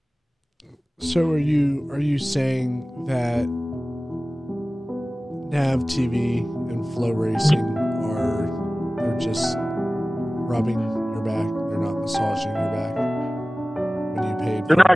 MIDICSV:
0, 0, Header, 1, 2, 480
1, 0, Start_track
1, 0, Tempo, 802139
1, 606, Time_signature, 6, 3, 24, 8
1, 1083, Tempo, 773196
1, 3003, Tempo, 825309
1, 4443, Tempo, 795756
1, 6843, Tempo, 813008
1, 8892, End_track
2, 0, Start_track
2, 0, Title_t, "Grand piano"
2, 0, Program_c, 0, 0
2, 605, Note_on_c, 0, 40, 28
2, 713, Control_c, 0, 64, 127
2, 847, Note_on_c, 0, 47, 22
2, 1079, Note_on_c, 0, 52, 26
2, 1328, Note_on_c, 0, 55, 29
2, 1569, Note_on_c, 0, 59, 31
2, 1777, Note_off_c, 0, 47, 0
2, 1791, Note_off_c, 0, 52, 0
2, 1800, Note_on_c, 0, 52, 30
2, 2012, Note_off_c, 0, 40, 0
2, 2036, Note_on_c, 0, 40, 39
2, 2249, Note_off_c, 0, 55, 0
2, 2271, Note_on_c, 0, 47, 34
2, 2490, Note_off_c, 0, 59, 0
2, 2492, Note_off_c, 0, 52, 0
2, 2501, Note_on_c, 0, 52, 35
2, 2746, Note_on_c, 0, 55, 31
2, 2994, Note_on_c, 0, 59, 30
2, 2994, Note_on_c, 0, 71, 36
2, 3216, Note_off_c, 0, 47, 0
2, 3224, Note_off_c, 0, 52, 0
2, 3233, Note_on_c, 0, 52, 25
2, 3456, Note_off_c, 0, 71, 0
2, 3457, Note_off_c, 0, 55, 0
2, 3459, Note_off_c, 0, 40, 0
2, 3464, Note_off_c, 0, 59, 0
2, 3472, Note_off_c, 0, 52, 0
2, 3480, Note_on_c, 0, 40, 45
2, 3491, Control_c, 0, 64, 0
2, 3595, Note_on_c, 0, 52, 36
2, 3609, Control_c, 0, 64, 127
2, 3721, Note_on_c, 0, 55, 40
2, 3831, Note_off_c, 0, 52, 0
2, 3840, Note_on_c, 0, 52, 34
2, 3963, Note_on_c, 0, 47, 36
2, 4074, Note_off_c, 0, 52, 0
2, 4083, Note_on_c, 0, 52, 37
2, 4192, Note_off_c, 0, 47, 0
2, 4201, Note_on_c, 0, 47, 45
2, 4309, Note_off_c, 0, 52, 0
2, 4318, Note_on_c, 0, 52, 39
2, 4425, Note_off_c, 0, 55, 0
2, 4426, Note_on_c, 0, 79, 62
2, 4434, Note_on_c, 0, 55, 44
2, 4551, Note_off_c, 0, 52, 0
2, 4560, Note_on_c, 0, 52, 38
2, 4673, Note_on_c, 0, 76, 64
2, 4675, Note_off_c, 0, 47, 0
2, 4684, Note_on_c, 0, 47, 42
2, 4685, Note_off_c, 0, 79, 0
2, 4795, Note_off_c, 0, 52, 0
2, 4804, Note_on_c, 0, 52, 39
2, 4902, Note_off_c, 0, 40, 0
2, 4909, Note_off_c, 0, 76, 0
2, 4918, Note_on_c, 0, 76, 62
2, 4929, Note_on_c, 0, 67, 48
2, 4932, Note_on_c, 0, 40, 49
2, 5041, Note_off_c, 0, 52, 0
2, 5050, Note_on_c, 0, 52, 38
2, 5164, Note_off_c, 0, 55, 0
2, 5173, Note_on_c, 0, 55, 44
2, 5284, Note_off_c, 0, 52, 0
2, 5293, Note_on_c, 0, 52, 37
2, 5407, Note_on_c, 0, 74, 61
2, 5410, Note_off_c, 0, 47, 0
2, 5419, Note_on_c, 0, 47, 43
2, 5422, Note_off_c, 0, 76, 0
2, 5524, Note_off_c, 0, 52, 0
2, 5533, Note_on_c, 0, 52, 43
2, 5629, Note_off_c, 0, 67, 0
2, 5641, Note_off_c, 0, 47, 0
2, 5642, Note_on_c, 0, 76, 65
2, 5650, Note_on_c, 0, 47, 48
2, 5658, Note_off_c, 0, 74, 0
2, 5683, Note_on_c, 0, 78, 54
2, 5686, Note_off_c, 0, 76, 0
2, 5730, Note_off_c, 0, 78, 0
2, 5732, Note_on_c, 0, 76, 59
2, 5762, Note_off_c, 0, 52, 0
2, 5772, Note_on_c, 0, 52, 44
2, 5877, Note_off_c, 0, 55, 0
2, 5886, Note_on_c, 0, 55, 49
2, 5993, Note_off_c, 0, 52, 0
2, 6002, Note_on_c, 0, 52, 42
2, 6116, Note_off_c, 0, 47, 0
2, 6125, Note_on_c, 0, 47, 45
2, 6163, Note_off_c, 0, 76, 0
2, 6237, Note_off_c, 0, 52, 0
2, 6246, Note_on_c, 0, 52, 45
2, 6343, Note_off_c, 0, 40, 0
2, 6348, Note_off_c, 0, 55, 0
2, 6356, Note_off_c, 0, 47, 0
2, 6361, Note_off_c, 0, 52, 0
2, 6361, Note_on_c, 0, 45, 55
2, 6373, Control_c, 0, 64, 0
2, 6476, Note_on_c, 0, 61, 45
2, 6483, Control_c, 0, 64, 127
2, 6599, Note_on_c, 0, 64, 47
2, 6703, Note_off_c, 0, 61, 0
2, 6712, Note_on_c, 0, 61, 42
2, 6839, Note_on_c, 0, 52, 47
2, 6950, Note_off_c, 0, 61, 0
2, 6959, Note_on_c, 0, 61, 47
2, 7068, Note_off_c, 0, 52, 0
2, 7077, Note_on_c, 0, 52, 54
2, 7189, Note_off_c, 0, 61, 0
2, 7198, Note_on_c, 0, 61, 44
2, 7308, Note_on_c, 0, 79, 78
2, 7310, Note_off_c, 0, 64, 0
2, 7319, Note_on_c, 0, 64, 43
2, 7427, Note_off_c, 0, 61, 0
2, 7436, Note_on_c, 0, 61, 41
2, 7549, Note_off_c, 0, 52, 0
2, 7549, Note_on_c, 0, 76, 72
2, 7558, Note_off_c, 0, 79, 0
2, 7558, Note_on_c, 0, 52, 42
2, 7669, Note_off_c, 0, 61, 0
2, 7678, Note_on_c, 0, 61, 41
2, 7767, Note_off_c, 0, 45, 0
2, 7777, Note_off_c, 0, 64, 0
2, 7782, Note_off_c, 0, 76, 0
2, 7785, Note_off_c, 0, 52, 0
2, 7790, Note_off_c, 0, 61, 0
2, 7791, Note_on_c, 0, 76, 70
2, 7792, Note_on_c, 0, 69, 49
2, 7794, Note_on_c, 0, 47, 51
2, 7801, Control_c, 0, 64, 0
2, 7907, Note_on_c, 0, 62, 39
2, 7922, Control_c, 0, 64, 127
2, 8031, Note_on_c, 0, 66, 40
2, 8140, Note_off_c, 0, 62, 0
2, 8148, Note_on_c, 0, 62, 34
2, 8262, Note_on_c, 0, 74, 57
2, 8268, Note_on_c, 0, 54, 38
2, 8281, Note_off_c, 0, 76, 0
2, 8374, Note_off_c, 0, 62, 0
2, 8383, Note_on_c, 0, 62, 39
2, 8488, Note_off_c, 0, 69, 0
2, 8502, Note_off_c, 0, 54, 0
2, 8507, Note_on_c, 0, 78, 58
2, 8511, Note_on_c, 0, 54, 46
2, 8516, Note_off_c, 0, 74, 0
2, 8626, Note_off_c, 0, 62, 0
2, 8635, Note_on_c, 0, 62, 38
2, 8751, Note_off_c, 0, 66, 0
2, 8759, Note_on_c, 0, 66, 38
2, 8870, Note_off_c, 0, 62, 0
2, 8892, Note_off_c, 0, 47, 0
2, 8892, Note_off_c, 0, 54, 0
2, 8892, Note_off_c, 0, 66, 0
2, 8892, Note_off_c, 0, 78, 0
2, 8892, End_track
0, 0, End_of_file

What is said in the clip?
So are you are you saying that Mav TV and Flow Racing are they're just rubbing your back, they're not massaging your back when you paid for They're a not.